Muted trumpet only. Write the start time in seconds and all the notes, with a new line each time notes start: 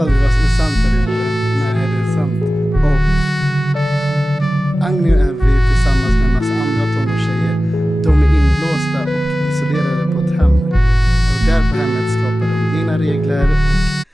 0.07 F#4
1.07 A4
1.74 G#4
2.74 F#4
3.74 A4
4.41 D5
5.41 F#4
6.40 A4
7.07 G#4
8.08 G#4
9.06 B4
9.74 D5
10.73 F#4
11.73 A4
12.41 G#4
13.40 F#4